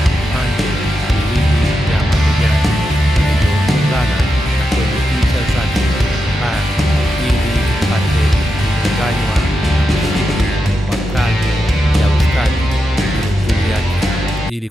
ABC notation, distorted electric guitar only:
X:1
M:4/4
L:1/8
Q:1/4=116
K:Dphr
V:1 name="Distorted electric guitar" clef=bass
[G,,D,G,] [G,,D,G,] [G,,D,G,] [G,,D,G,] [G,,D,G,] [G,,D,G,] [G,,D,G,] [G,,D,G,] | [D,A,D] [D,A,D] [D,A,D] [D,A,D] [D,A,D] [D,A,D] [D,A,D] [D,A,D] | [C,G,C] [C,G,C] [C,G,C] [C,G,C] [C,G,C] [C,G,C] [C,G,C] [G,,D,G,] | [G,,D,G,] [G,,D,G,] [G,,D,G,] [G,,D,G,] [G,,D,G,] [G,,D,G,] [G,,D,G,] [G,,D,G,] |
[G,,D,G,] [G,,D,G,] [G,,D,G,] [G,,D,G,] [G,,D,G,] [G,,D,G,] [G,,D,G,] [G,,D,G,] | [K:Cdor] G,, G,, G,, A,,2 D,2 C,- | C,2 G,, G,, F,,2 G,,2 |]